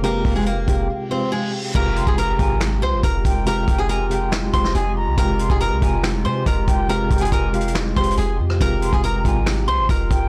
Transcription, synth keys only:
\new Staff \with { instrumentName = "Synth keys" } { \time 4/4 \key f \minor \tempo 4 = 140 <c aes f' g'>4~ <c aes f' g'>16 r16 <c aes f' g'>8. r16 <c aes f' g'>4~ <c aes f' g'>16 r16 | <c aes f' g'>8 r16 <c aes f' g'>8 r16 <c aes f' g'>4. r4 | <c aes f' g'>4~ <c aes f' g'>16 r16 <c aes f' g'>8. r16 <c aes f' g'>4~ <c aes f' g'>16 r16 | <c aes f' g'>8 r16 <c aes f' g'>8 r16 <c aes f' g'>4. r4 |
<c aes f' g'>4~ <c aes f' g'>16 r16 <c aes f' g'>8. r16 <c aes f' g'>4~ <c aes f' g'>16 r16 | <c aes f' g'>8 r16 <c aes f' g'>8 r16 <c aes f' g'>4. r4 | }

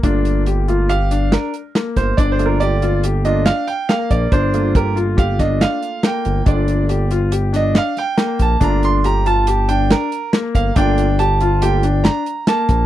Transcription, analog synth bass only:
\new Staff \with { instrumentName = "Analog synth bass" } { \clef bass \time 5/4 \key g \minor \tempo 4 = 140 g,,1 r8 g,,8 | g,,1 r8 bes,,8 | g,,1 r8 g,,8 | g,,1 r8 bes,,8 |
g,,1 r8 g,,8 | g,,1 r8 bes,,8 | }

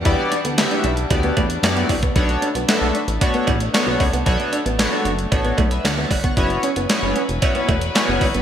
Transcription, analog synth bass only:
\new Staff \with { instrumentName = "Analog synth bass" } { \clef bass \time 4/4 \key b \minor \tempo 4 = 114 e,16 r8 d,8 r16 b,,8 d,8 e,8 fis,8 c,8 | b,,8 r16 b,,16 r16 b,,16 r16 a,,16 r8 a,,8 r16 b,,16 cis,16 c,16 | b,,16 r8 a,,8 r16 fis,,8 a,,8 b,,8 d,8 g,,8 | fis,,8 r16 fis,,16 r16 fis,,16 r16 e,,16 r8 e,,8 r16 fis,,16 gis,,16 g,,16 | }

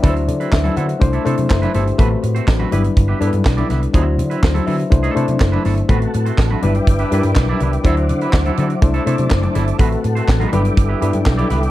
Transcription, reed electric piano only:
\new Staff \with { instrumentName = "Reed electric piano" } { \time 4/4 \key g \major \tempo 4 = 123 << { e''8 <a' d''>8 <b' e''>8 <c'' fis''>8 d''4 <b' c'' e''>8 <g' c''>8~ | <g' c''>8 r2. r8 | r4 <fis' c''>8 <b' e''>4 r4. | r1 |
r1 | r1 | } \\ { <fis d' e' b' c''>4.~ <fis d' e' b' c''>16 r16 <a d' e' c''>8 <a d' e' c''>4. | <a c' fis' b'>4. <g d' e' b'>4 <g d' e' a' b'>4. | <fis d' e' c''>4.~ <fis d' e' c''>16 r16 <a d' e' c''>8 <a d' e' c''>4. | <a c' fis' b'>4. <g d' e' b'>4 <g d' e' bes' b'>4. |
<fis d' e' c''>4.~ <fis d' e' c''>16 r16 <a d' e' c''>8 <a d' e' c''>4. | <a c' fis' b'>4. <g d' e' b'>4 <g d' e' b'>4. | } >> }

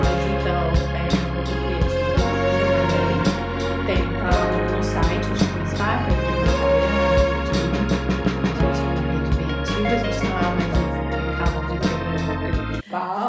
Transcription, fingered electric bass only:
\new Staff \with { instrumentName = "Fingered electric bass" } { \clef bass \time 6/8 \key des \major \tempo 4. = 56 des,4. c,4 f,,8 | ges,,4. f,,4 g,,8 | aes,,4. ges,,4 c,8 | des,4. c,4 c,8 |
des,4. aes,,4. | des,4. f,,4 a,,8 | }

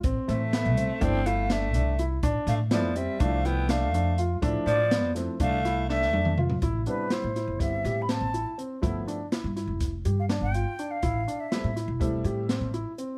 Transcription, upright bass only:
\new Staff \with { instrumentName = "Upright bass" } { \clef bass \time 9/8 \key a \minor \tempo 4. = 82 a,,16 r16 a,8. c,8 r16 g,,4. c,4 | a,,16 r16 a,8. f,8 r16 c,4. f,4 | a,,16 r16 a,8. f,8 r16 c,4. f,4 | a,,8 r8. a,8 g,,8. a,8. a,,8 r8. |
g,,8 r8. g,8 f,,8. g,8. g,,8 r8. | a,,8 r8. a,8 e,,8. a,8. a,,8 r8. | }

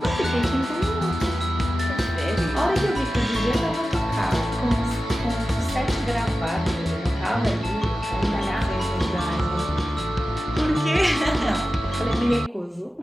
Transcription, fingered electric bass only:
\new Staff \with { instrumentName = "Fingered electric bass" } { \clef bass \time 4/4 \key a \mixolydian \tempo 4 = 154 e,16 r16 e,8 e,8 r8 e,8 e16 e,16 e,4~ | e,4 r16 e,8. e16 b,,8 r16 cis16 r16 a,,16 r16 | a,,16 r16 a,,8 a,,8 r8 a,,8 a,16 a,,16 a,,4~ | a,,4 r16 a,,8. a,16 e,16 fis,,8 g,,8 a,,8 |
a,,8 r16 e,8 r16 e,16 r16 cis,8 r16 a,8. a,,16 r16 | \key a \major a,,8 r16 a,,8. fis,,8. fis,,8. e,8 d,8~ | d,8. d,8. a,,8 r16 a,,16 r16 a,,8. d8 | a,,8 r16 a,,8. fis,,8. fis,,8. cis,8 d,8 | }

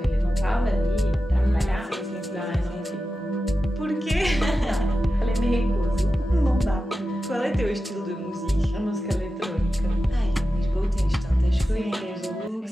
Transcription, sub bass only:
\new Staff \with { instrumentName = "Sub bass" } { \clef bass \time 4/4 \key e \dorian \tempo 4 = 96 e,,4. g,,16 r16 b,,8 e,,16 r4 r16 | r4. g,,16 r8. d,,16 e,,4~ e,,16 | e,,4. g,,16 r16 b,,8 e,,16 r4 r16 | r4. g,,16 r4. e,,8. |
e,,4. g,,16 r16 b,,8 e,,16 r4 r16 | }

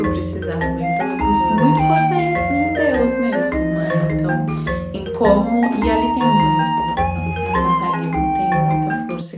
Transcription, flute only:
\new Staff \with { instrumentName = "Flute" } { \time 12/8 \key f \minor \tempo 4. = 104 r2 f''8 aes''8 bes''4 bes''8 g''4 f''8~ | f''4 d''8 c''4 d''8 ees''2 r4 | r2 f''8 aes''8 bes''4 bes''2 | aes''4. c'''4 aes''8 g''2 r4 | }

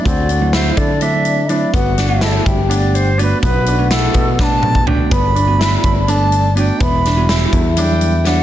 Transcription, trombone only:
\new Staff \with { instrumentName = "Trombone" } { \time 7/8 \key g \major \tempo 4 = 125 fis'4. d'4. e'8 | fis'4 a'8 g'4. r8 | fis'2. r8 | d'2.~ d'8 |
e'2.~ e'8 | }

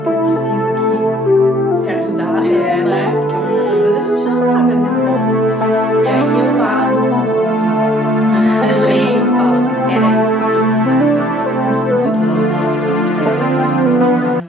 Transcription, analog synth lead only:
\new Staff \with { instrumentName = "Analog synth lead" } { \time 4/4 \key a \minor \tempo 4 = 100 e'8 a'4. g'8. f'16 e'4 | f'8. g'16 a'4 gis'4 b16 b8. | c'8 a8. a8. c'16 d'8. c'8. b16 | a2 a16 c'8. b16 b8. |
c'8 a8. a8. c'16 d'8. c'8. b16 | a2 a16 c'8. b16 b8. | }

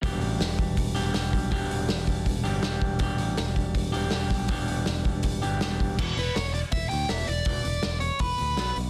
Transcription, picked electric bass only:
\new Staff \with { instrumentName = "Picked electric bass" } { \clef bass \time 4/4 \key e \minor \tempo 4 = 162 e,,8 a,,8 e,,8 e,,8 e,,8 e,,8 e,,8 b,,8 | e,,8 e,,8 e,,8 e,,8 e,,8 g,,8 e,,8 e,,8 | e,,8 a,,8 e,,8 e,,8 e,,8 e,,8 e,,8 b,,8 | e,,8 e,,8 e,,8 e,,8 e,,8 g,,8 e,,8 e,,8 |
e,,8 e,,8 e,,4 e,,8 d,8 e,,8 e,,8 | e,,8 e,,8 e,,4 e,,8 d,8 b,,8 b,,8 | }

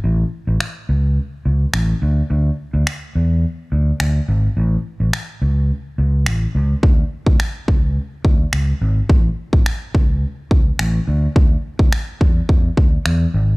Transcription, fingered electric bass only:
\new Staff \with { instrumentName = "Fingered electric bass" } { \clef bass \time 4/4 \key a \major \tempo 4 = 106 a,,8 r16 a,,16 r8 cis,8. r16 cis,8 a,,8 d,8 | d,8 r16 d,16 r8 e,8. r16 d,8 d,8 gis,,8 | a,,8 r16 a,,16 r8 cis,8. r16 cis,8 a,,8 cis,8 | d,8 r16 d,16 r8 cis,8. r16 d,8 cis,8 gis,,8 |
a,,8 r16 a,,16 r8 cis,8. r16 cis,8 a,,8 d,8 | d,8 r16 d,16 r8 e,8 e,8 d,8 e,8 gis,,8 | }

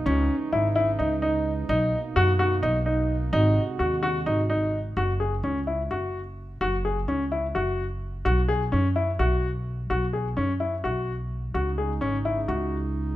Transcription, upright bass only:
\new Staff \with { instrumentName = "Upright bass" } { \clef bass \time 7/8 \key fis \mixolydian \tempo 4 = 128 cis,8 r8 gis,,4 cis,4. | b,,8 r8 fis,4 b,,4. | gis,,8 r8 dis,4 gis,,4. | fis,,4 cis,4 fis,,4. |
fis,,4 cis,4 fis,,4. | b,,4 fis,4 b,,4. | b,,4 fis,4 b,,4. | cis,4 gis,,4 cis,4. | }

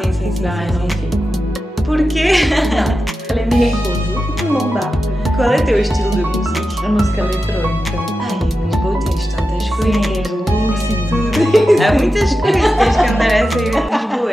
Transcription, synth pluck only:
\new Staff \with { instrumentName = "Synth pluck" } { \clef bass \time 4/4 \key a \lydian \tempo 4 = 138 gis,8 gis8 gis,8 gis,8 gis,8 gis8 fis4 | gis8 cis'4. gis8 a8 e4 | gis,8 gis8 gis,8 gis,8 gis,8 gis8 dis4 | gis8 cis'4. gis8 a8 e4 |
gis,8 gis8 gis,8 gis,8 gis,8 gis8 fis4 | gis8 cis'4. gis8 a8 e4 | gis,8 gis8 gis,8 gis,8 gis,8 gis8 dis4 | gis8 cis'4. gis8 a8 e4 | }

